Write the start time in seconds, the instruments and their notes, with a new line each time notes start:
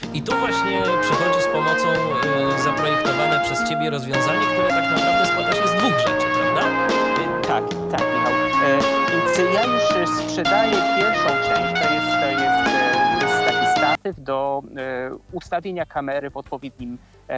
Already playing: tine electric piano A#3
0.03 fingered electric bass A#1, kick, closed hi-hat
0.30 fingered electric bass A#1, tine electric piano C#4, analog synth lead A#4, kick, closed hi-hat
0.57 closed hi-hat
0.85 analog synth pad F3 A#3 D#4 G#4, tine electric piano D#4, analog synth lead C5, closed hi-hat
1.13 tine electric piano F4, analog synth lead C#5, snare, closed hi-hat
1.39 analog synth pad F3 A#3 D#4 A#4, closed hi-hat
1.54 analog synth lead C5
1.68 tine electric piano A#3, closed hi-hat
1.95 fingered electric bass A#1, kick, snare, closed hi-hat
2.11 analog synth lead C#5
2.21 fingered electric bass A#1, analog synth pad F3 A#3 D#4 G#4, tine electric piano C#4, kick, closed hi-hat
2.51 closed hi-hat
2.77 tine electric piano D#4, analog synth lead D#5, closed hi-hat
3.03 analog synth pad F3 A#3 D#4 G#4, tine electric piano F4, analog synth lead F5, snare, closed hi-hat
3.32 kick, closed hi-hat
3.59 tine electric piano A#3
4.13 fingered electric bass A#1, analog synth pad F3 A#3 D#4 G#4, tine electric piano D#4, analog synth lead C#5, kick, closed hi-hat
4.42 closed hi-hat
4.70 tine electric piano C#4, analog synth lead F5, closed hi-hat
4.96 analog synth pad F3 A#3 D#4 G#4, analog synth lead F5, snare, closed hi-hat
5.24 fingered electric bass A#1, tine electric piano F4, kick, closed hi-hat
5.51 fingered electric bass A#1, tine electric piano G#4, analog synth lead D#5, kick, closed hi-hat
5.80 fingered electric bass A#1, kick, closed hi-hat
6.06 fingered electric bass A#1, tine electric piano D#4, analog synth lead C#5, kick, closed hi-hat
6.33 analog synth pad F3 A#3 D#4 G#4, closed hi-hat
6.61 tine electric piano C#4, analog synth lead C5, closed hi-hat
6.89 analog synth lead C5, snare, closed hi-hat
7.16 fingered electric bass C#2, analog synth pad F3 A#3 D#4 G#4, tine electric piano F4, kick, closed hi-hat
7.43 fingered electric bass A#1, tine electric piano G#4, kick, closed hi-hat
7.71 fingered electric bass F2, kick, closed hi-hat
7.97 fingered electric bass A#1, analog synth pad F3 A#3 D#4 F4, tine electric piano D#4, analog synth lead C#5, kick, closed hi-hat
8.26 closed hi-hat
8.53 tine electric piano C#4, closed hi-hat
8.80 analog synth pad F3 A#3 D#4 G#4, analog synth lead C#5, snare, closed hi-hat
9.08 fingered electric bass A#1, tine electric piano F4, kick, closed hi-hat
9.26 analog synth lead C5
9.35 fingered electric bass A#1, tine electric piano G#4, analog synth lead C#5, kick, closed hi-hat
9.58 analog synth lead F5
9.63 fingered electric bass A#1, analog synth lead D#5, kick, closed hi-hat
9.89 fingered electric bass A#1, tine electric piano D#4, kick, closed hi-hat
10.18 snare, closed hi-hat
10.45 analog synth pad F3 A#3 D#4 G#4, tine electric piano C#4, analog synth lead F5, snare, closed hi-hat
10.72 analog synth lead F5, snare, closed hi-hat
11.00 fingered electric bass C#2, analog synth pad F3 A#3 D#4 F4, tine electric piano F4, kick, closed hi-hat
11.14 analog synth lead D#5
11.28 fingered electric bass A#1, tine electric piano G#4, analog synth lead F5, kick, closed hi-hat
11.55 fingered electric bass F2, kick, closed hi-hat
11.75 analog synth lead F#5
11.81 fingered electric bass A#1, tine electric piano D#4, analog synth lead F5, kick, closed hi-hat
12.11 closed hi-hat
12.38 analog synth pad F3 A#3 D#4 G#4, tine electric piano C#4, analog synth lead F#5, closed hi-hat
12.66 analog synth lead G#5, snare, closed hi-hat
12.93 fingered electric bass A#1, analog synth pad F3 A#3 D#4 G#4, tine electric piano F4, kick, closed hi-hat
13.21 fingered electric bass A#1, tine electric piano G#4, analog synth lead F#5, kick, closed hi-hat
13.48 fingered electric bass A#1, kick, closed hi-hat
13.76 fingered electric bass A#1, tine electric piano D#4, analog synth lead F5, kick, closed hi-hat